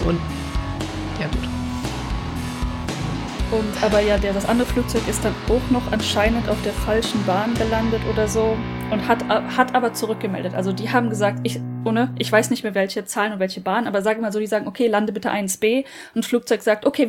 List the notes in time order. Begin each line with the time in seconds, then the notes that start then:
Already playing: F#1
0.03 F#2 D#3, kick
0.16 D#2
0.28 F#2 C#3, open hi-hat
0.55 F#1, kick
0.80 F#2 D#3, snare, open hi-hat
0.94 F#1
1.06 F#2 D#3
1.32 E1 E2 B2, kick, open hi-hat
1.83 B1 E2 C#3, snare, open hi-hat
2.09 E2 C#3, kick
2.23 E1
2.36 E2 B2, open hi-hat
2.62 E1, kick
2.88 E2 C#3, snare, open hi-hat
3.01 A1
3.14 E2 C#3
3.27 snare
3.39 B1 B2 F#3, kick, open hi-hat
3.91 B1 B2 G#3, snare, open hi-hat
4.18 B2 G#3, kick
4.30 G#1
4.44 B2 F#3, open hi-hat
4.70 B1, kick
4.95 B2 G#3, snare, open hi-hat
5.07 B1
5.22 B2 G#3
5.47 G#1 B2 F#3, kick, open hi-hat
5.99 F#2 B2 G#3, snare, open hi-hat
6.25 B2 G#3, kick
6.39 B1
6.51 B2 F#3, open hi-hat
6.77 B1, kick
7.03 B2 G#3, snare, open hi-hat
7.16 B2
7.29 B2 G#3
7.53 B1 B2 F#3, snare, floor tom, ride bell
7.57 B3